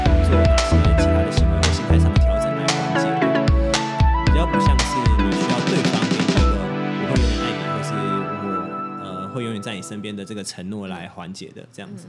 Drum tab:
CC |------------------------------------------------|------------------------------------------------|------------------------------------------------|------------------x-----------------------------|
CP |------------x-----------------------x-----------|------------x-----------------------x-----------|------------x-----------------------------------|------------------------------------------------|
SD |------------------------------------------------|------------------------------------------------|------------------------o-o-o-o-o-o-o-o-o-o-o-o-|o-----------------------------------------------|
BD |o--------o--------o-----------o-----------------|o-----------------------------o-----------o-----|o--------o--------o-----------------------------|o-----------------o-----------------------------|

CC |------------------------------------------------|
CP |------------------------------------------------|
SD |------------------------------------------------|
BD |------------------------------------------------|